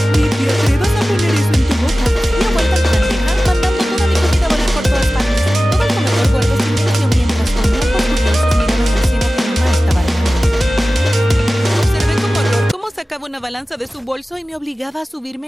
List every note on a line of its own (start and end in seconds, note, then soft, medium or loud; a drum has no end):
0.00 1.17 G#2 medium
0.00 2.02 G#3 medium
0.00 2.02 C4 medium
0.00 2.03 D4 medium
0.00 0.63 A#4 loud
0.00 4.81 A#4 medium
0.14 kick loud
0.14 closed hi-hat medium
0.14 ride medium
0.23 cross-stick soft
0.31 snare loud
0.31 closed hi-hat medium
0.31 open hi-hat medium
0.49 snare loud
0.49 closed hi-hat medium
0.49 ride medium
0.53 snare medium
0.53 closed hi-hat medium
0.58 snare loud
0.58 closed hi-hat medium
0.66 1.58 G#4 medium
0.66 kick loud
0.66 closed hi-hat medium
0.84 kick medium
0.84 closed hi-hat medium
0.84 ride medium
1.01 snare loud
1.01 closed hi-hat medium
1.19 1.61 G#2 medium
1.19 closed hi-hat medium
1.19 ride medium
1.28 snare medium
1.36 cross-stick soft
1.36 closed hi-hat medium
1.54 kick loud
1.54 closed hi-hat medium
1.54 ride medium
1.62 1.87 D#2 medium
1.71 snare loud
1.71 closed hi-hat loud
1.71 closed hi-hat medium
1.88 2.60 D#1 medium
1.88 closed hi-hat medium
1.88 ride medium
1.97 snare soft
2.06 7.60 G3 medium
2.06 4.82 C4 medium
2.06 4.82 D#4 medium
2.06 2.30 A#4 loud
2.06 kick loud
2.06 closed hi-hat medium
2.15 snare medium
2.23 kick medium
2.23 closed hi-hat medium
2.23 ride medium
2.32 2.57 A#4 loud
2.41 snare loud
2.41 closed hi-hat loud
2.50 snare soft
2.58 2.95 D#2 medium
2.58 2.74 C5 loud
2.58 snare loud
2.58 closed hi-hat medium
2.58 ride medium
2.76 3.47 C5 loud
2.76 closed hi-hat medium
2.76 closed hi-hat loud
2.85 snare loud
2.85 closed hi-hat medium
2.93 3.03 F1 loud
2.93 kick loud
2.93 closed hi-hat medium
2.93 ride medium
3.02 3.62 G1 loud
3.02 cross-stick soft
3.02 closed hi-hat medium
3.10 snare loud
3.10 closed hi-hat medium
3.10 closed hi-hat loud
3.28 closed hi-hat medium
3.28 ride medium
3.36 snare medium
3.45 4.50 A#4 loud
3.45 kick loud
3.45 closed hi-hat medium
3.55 closed hi-hat soft
3.63 kick medium
3.63 cross-stick medium
3.63 closed hi-hat medium
3.63 ride medium
3.80 snare loud
3.80 closed hi-hat medium
3.80 closed hi-hat loud
3.98 4.34 D#2 medium
3.98 closed hi-hat medium
3.98 ride medium
4.15 cross-stick soft
4.15 snare loud
4.15 closed hi-hat medium
4.15 closed hi-hat loud
4.24 snare loud
4.24 closed hi-hat medium
4.33 4.75 D#1 medium
4.33 kick loud
4.33 closed hi-hat medium
4.33 ride medium
4.50 snare loud
4.50 closed hi-hat medium
4.50 closed hi-hat loud
4.59 snare loud
4.59 closed hi-hat medium
4.68 snare loud
4.68 closed hi-hat medium
4.68 ride medium
4.76 closed hi-hat soft
4.84 5.39 G#1 loud
4.84 10.39 C4 medium
4.84 7.61 D4 medium
4.84 10.39 A#4 medium
4.84 5.17 C5 loud
4.84 kick loud
4.84 closed hi-hat loud
4.94 snare medium
5.02 kick medium
5.02 closed hi-hat medium
5.02 ride medium
5.20 5.56 D5 loud
5.20 snare loud
5.20 closed hi-hat medium
5.20 closed hi-hat loud
5.30 snare soft
5.37 6.75 G#2 medium
5.37 closed hi-hat medium
5.37 ride medium
5.46 snare medium
5.55 5.80 D#5 loud
5.55 closed hi-hat medium
5.55 closed hi-hat loud
5.72 kick loud
5.72 closed hi-hat medium
5.72 ride medium
5.81 6.09 D5 loud
5.81 cross-stick medium
5.89 snare loud
5.89 closed hi-hat loud
5.89 open hi-hat medium
6.07 7.12 A#4 medium
6.07 snare medium
6.07 closed hi-hat medium
6.07 ride medium
6.11 snare medium
6.11 closed hi-hat medium
6.16 snare loud
6.16 closed hi-hat medium
6.24 kick loud
6.24 closed hi-hat medium
6.24 closed hi-hat loud
6.42 kick medium
6.42 closed hi-hat medium
6.42 ride medium
6.60 snare loud
6.60 closed hi-hat loud
6.60 closed hi-hat medium
6.77 7.19 G#2 medium
6.77 closed hi-hat medium
6.77 ride medium
6.86 snare medium
6.95 cross-stick soft
6.95 closed hi-hat loud
6.95 closed hi-hat medium
7.12 kick loud
7.12 closed hi-hat medium
7.12 ride medium
7.21 7.45 D#2 medium
7.29 snare loud
7.29 closed hi-hat loud
7.29 closed hi-hat medium
7.47 8.18 D#1 medium
7.47 closed hi-hat medium
7.47 ride medium
7.56 snare soft
7.64 12.71 A#3 medium
7.64 10.41 D#4 medium
7.64 7.80 A#4 loud
7.64 kick loud
7.64 closed hi-hat medium
7.72 snare medium
7.82 8.36 C5 loud
7.82 kick medium
7.82 closed hi-hat medium
7.82 ride medium
7.99 snare loud
7.99 closed hi-hat medium
7.99 closed hi-hat loud
8.08 snare soft
8.16 8.53 D#2 medium
8.16 closed hi-hat medium
8.16 ride medium
8.26 snare medium
8.34 8.42 D#5 loud
8.34 closed hi-hat medium
8.43 8.67 D#5 loud
8.51 8.62 F1 loud
8.51 kick loud
8.51 closed hi-hat medium
8.51 ride medium
8.60 9.20 G1 loud
8.60 cross-stick medium
8.68 8.79 C5 loud
8.68 snare loud
8.68 closed hi-hat loud
8.68 open hi-hat medium
8.78 8.88 A#4 medium
8.86 9.91 C5 medium
8.86 closed hi-hat medium
8.86 ride medium
8.95 snare medium
9.03 kick loud
9.03 closed hi-hat medium
9.21 kick medium
9.21 closed hi-hat medium
9.21 ride medium
9.38 snare loud
9.38 closed hi-hat medium
9.56 10.27 D#2 medium
9.56 closed hi-hat medium
9.56 ride medium
9.65 snare medium
9.73 cross-stick soft
9.73 closed hi-hat medium
9.91 kick loud
9.91 closed hi-hat medium
9.91 ride medium
10.08 snare loud
10.08 closed hi-hat medium
10.25 10.34 A#1 loud
10.25 snare loud
10.25 closed hi-hat medium
10.25 ride medium
10.34 10.42 A#1 medium
10.34 snare soft
10.43 10.97 G#1 loud
10.43 12.71 C4 medium
10.43 12.71 D4 medium
10.43 12.71 A#4 medium
10.43 10.62 A#4 loud
10.43 kick loud
10.43 closed hi-hat medium
10.52 snare medium
10.60 11.15 C5 loud
10.60 kick medium
10.60 closed hi-hat medium
10.60 ride medium
10.78 snare loud
10.78 closed hi-hat medium
10.87 snare soft
10.95 12.34 G#2 medium
10.95 closed hi-hat medium
10.95 ride medium
11.04 snare medium
11.13 11.67 A#4 loud
11.13 closed hi-hat medium
11.30 kick loud
11.30 closed hi-hat medium
11.30 ride medium
11.39 cross-stick soft
11.48 snare loud
11.48 closed hi-hat loud
11.48 open hi-hat medium
11.65 12.02 G4 loud
11.65 snare loud
11.65 closed hi-hat medium
11.65 ride medium
11.69 snare medium
11.69 closed hi-hat medium
11.74 snare loud
11.74 closed hi-hat medium
11.83 kick loud
11.83 closed hi-hat loud
11.83 closed hi-hat medium
12.00 12.52 G#4 loud
12.00 kick medium
12.00 closed hi-hat medium
12.00 ride medium
12.18 snare loud
12.18 closed hi-hat medium
12.18 closed hi-hat loud
12.35 12.71 G#2 medium
12.35 closed hi-hat medium
12.35 ride medium
12.44 snare medium
12.52 12.69 G#4 loud
12.52 cross-stick soft
12.52 closed hi-hat medium